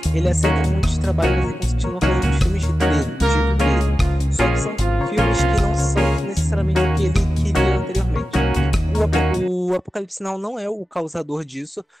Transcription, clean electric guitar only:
X:1
M:4/4
L:1/16
Q:1/4=76
K:Ebdor
V:1 name="Clean electric guitar"
z2 [B,DG] z3 [B,DG] z3 [B,DG] [B,DG] z2 [B,DG] z | z2 [B,DF] z3 [B,DF] z3 [B,DF] [B,DF] z2 [B,DF] z | z2 [B,DG] z3 [B,DG] z3 [B,DG] [B,DG] z2 [B,DG] z |]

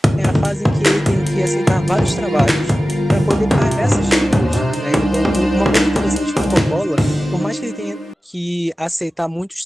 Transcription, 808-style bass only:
X:1
M:4/4
L:1/16
Q:1/4=147
K:Gm
V:1 name="808-style bass" clef=bass
G,,,2 G,,,2 z2 G,,,4 G,,,4 z2 | G,,,3 B,,,2 z2 G,,,2 A,,, G,,,4 G,,,2 | C,,2 C,3 G,, C,,4 E,,2 C,2 z2 | C,,3 C,,4 C,,3 C,,2 z2 C,,2 |
G,,, z3 G,,,4 z8 |]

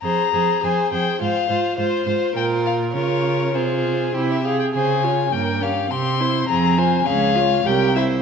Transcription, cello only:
X:1
M:2/4
L:1/8
Q:1/4=102
K:Fm
V:1 name="Cello" clef=bass
F,, F,, F,, F,, | A,, A,, A,, A,, | B,,2 D,2 | C,2 C, z |
D,2 G,,2 | C,2 F,,2 | D,,2 C,,2 |]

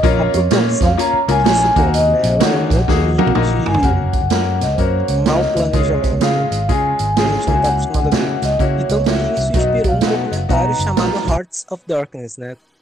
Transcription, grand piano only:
X:1
M:4/4
L:1/8
Q:"Swing" 1/4=126
K:F#
V:1 name="Grand piano"
[A,CEA] z [A,CEc] z [A,CEc] [A,CEA] [A,CEc] [A,DFA]- | [A,DFA] z [A,DFc] z [A,DFG] [A,DFA] [A,DFA] z | [A,CFA] z [A,CFA] z [A,CFA] z [A,CFA] z | [G,CEG] z [G,CEG] z [G,CEG] z [G,CEG] [A,C=E^EF]- |
[A,C=E^EF] z [A,C=EF] z [A,CEF] z [A,CEF] z | [F,B,DF] z [F,B,DF] z [F,B,DF] z [F,B,DE] z |]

